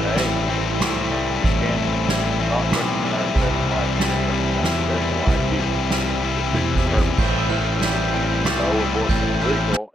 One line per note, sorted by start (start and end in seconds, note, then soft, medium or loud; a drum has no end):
0.00 0.81 A1 medium
0.00 0.16 A2 medium
0.00 1.12 A2 medium
0.00 0.16 E3 medium
0.00 0.79 E3 medium
0.00 0.17 A3 medium
0.00 0.17 C4 medium
0.00 0.17 E4 medium
0.00 3.31 E4 medium
0.00 3.32 A4 medium
0.00 9.77 C5 medium
0.00 1.40 G5 medium
0.16 0.47 A2 medium
0.16 0.49 E3 medium
0.16 1.11 G3 medium
0.16 0.48 A3 medium
0.16 0.49 C4 medium
0.16 0.50 E4 medium
0.16 snare medium
0.16 ride medium
0.48 0.79 A2 medium
0.48 0.80 E3 loud
0.48 0.81 A3 medium
0.48 0.81 C4 medium
0.48 0.82 E4 medium
0.80 1.38 C2 medium
0.80 1.11 A2 medium
0.80 1.12 E3 medium
0.80 1.11 A3 medium
0.80 1.13 C4 medium
0.80 1.13 E4 medium
0.80 snare medium
0.80 ride medium
1.11 1.42 A2 medium
1.11 1.43 E3 medium
1.11 2.08 G3 medium
1.11 1.43 A3 medium
1.11 1.44 C4 medium
1.11 1.44 E4 loud
1.43 2.72 A1 loud
1.43 1.75 A2 loud
1.43 1.76 E3 medium
1.43 1.75 A3 loud
1.43 1.77 C4 loud
1.43 1.78 E4 loud
1.43 3.34 A5 medium
1.43 kick loud
1.43 ride medium
1.76 2.07 A2 medium
1.76 2.08 E3 medium
1.76 2.08 A3 medium
1.76 2.09 C4 medium
1.76 2.10 E4 medium
2.08 2.38 A2 medium
2.08 2.40 E3 loud
2.08 3.03 G3 medium
2.08 2.39 A3 medium
2.08 2.41 C4 loud
2.08 2.41 E4 loud
2.08 snare medium
2.08 ride medium
2.39 2.70 A2 medium
2.39 2.72 E3 loud
2.39 2.71 A3 loud
2.39 2.72 C4 medium
2.39 2.73 E4 loud
2.71 3.29 B1 loud
2.71 3.03 A2 medium
2.71 3.04 E3 medium
2.71 3.04 A3 medium
2.71 3.05 C4 medium
2.71 3.05 E4 medium
2.71 snare medium
2.71 ride medium
3.04 3.34 A2 medium
3.04 3.36 E3 medium
3.04 3.98 G3 medium
3.04 3.35 A3 medium
3.04 3.37 C4 medium
3.04 3.37 E4 loud
3.36 4.63 C2 loud
3.36 3.67 C3 medium
3.36 3.68 E3 medium
3.36 3.68 G3 loud
3.36 3.68 C4 loud
3.36 9.77 E4 medium
3.36 3.69 E4 loud
3.36 7.15 B4 medium
3.36 9.77 G5 medium
3.36 kick loud
3.36 crash medium
3.67 3.99 C3 medium
3.67 3.99 E3 medium
3.67 4.00 G3 medium
3.67 4.00 C4 medium
3.67 4.01 E4 medium
3.67 ride medium
3.99 4.30 C3 medium
3.99 4.32 E3 loud
3.99 4.32 G3 medium
3.99 4.33 C4 loud
3.99 4.33 E4 medium
3.99 snare medium
3.99 ride medium
4.31 4.62 C3 medium
4.31 4.63 E3 medium
4.31 4.64 G3 medium
4.31 4.65 C4 loud
4.31 4.65 E4 loud
4.63 5.20 E2 loud
4.63 4.94 C3 medium
4.63 4.96 E3 medium
4.63 4.96 G3 medium
4.63 4.97 C4 loud
4.63 4.97 E4 loud
4.63 snare medium
4.63 ride medium
4.96 5.25 C3 medium
4.96 5.26 E3 medium
4.96 5.27 G3 medium
4.96 5.27 C4 medium
4.96 5.28 E4 loud
5.26 6.55 C2 loud
5.26 5.58 C3 medium
5.26 5.59 E3 loud
5.26 5.60 G3 medium
5.26 5.60 C4 medium
5.26 5.61 E4 loud
5.26 kick loud
5.26 ride medium
5.59 5.89 C3 medium
5.59 5.91 E3 medium
5.59 5.91 G3 medium
5.59 5.91 C4 medium
5.59 5.92 E4 medium
5.90 6.22 C3 medium
5.90 6.23 E3 medium
5.90 6.23 G3 medium
5.90 6.24 C4 medium
5.90 6.24 E4 medium
5.90 snare medium
5.90 ride medium
6.23 6.53 C3 medium
6.23 6.54 E3 medium
6.23 6.55 G3 medium
6.23 6.55 C4 medium
6.23 6.56 E4 loud
6.54 7.12 E2 medium
6.54 6.85 C3 medium
6.54 6.86 E3 medium
6.54 6.87 G3 medium
6.54 6.87 C4 medium
6.54 6.88 E4 medium
6.54 high tom medium
6.76 kick medium
6.86 7.17 C3 medium
6.86 7.19 E3 medium
6.86 7.19 G3 medium
6.86 7.20 C4 medium
6.86 7.20 E4 medium
6.97 kick loud
7.18 8.45 A1 medium
7.18 7.50 A2 medium
7.18 7.50 E3 loud
7.18 7.51 A3 loud
7.18 7.51 C4 loud
7.18 7.52 E4 loud
7.18 9.77 A4 medium
7.18 7.50 G6 medium
7.18 kick loud
7.18 crash loud
7.18 splash medium
7.50 7.81 A2 medium
7.50 7.82 E3 medium
7.50 7.82 A3 medium
7.50 7.82 C4 medium
7.50 7.83 E4 medium
7.50 7.82 F6 medium
7.50 ride medium
7.81 8.12 A2 medium
7.81 8.14 E3 medium
7.81 8.77 G3 medium
7.81 8.13 A3 medium
7.81 8.14 C4 medium
7.81 8.15 E4 medium
7.81 8.46 G6 medium
7.81 snare medium
7.81 ride medium
8.13 8.45 A2 medium
8.13 8.46 E3 medium
8.13 8.46 A3 medium
8.13 8.47 C4 medium
8.13 8.48 E4 medium
8.45 9.03 C2 medium
8.45 8.77 A2 medium
8.45 8.78 E3 medium
8.45 8.78 A3 medium
8.45 8.78 C4 loud
8.45 8.79 E4 medium
8.45 9.09 A6 medium
8.45 snare medium
8.45 ride medium
8.78 9.08 A2 medium
8.78 9.09 E3 medium
8.78 9.72 G3 medium
8.78 9.09 A3 medium
8.78 9.09 C4 loud
8.78 9.11 E4 medium
9.08 9.77 A1 loud
9.08 9.40 A2 medium
9.08 9.42 E3 medium
9.08 9.42 A3 medium
9.08 9.41 C4 medium
9.08 9.43 E4 loud
9.08 9.42 G6 medium
9.08 kick loud
9.08 ride medium
9.41 9.71 A2 medium
9.41 9.73 E3 medium
9.41 9.72 A3 medium
9.41 9.72 C4 medium
9.41 9.74 E4 medium
9.41 9.74 F6 medium
9.72 9.77 A2 medium
9.72 9.77 E3 medium
9.72 9.77 G3 medium
9.72 9.77 A3 medium
9.72 9.77 C4 medium
9.72 9.77 G6 medium
9.72 snare medium
9.72 ride medium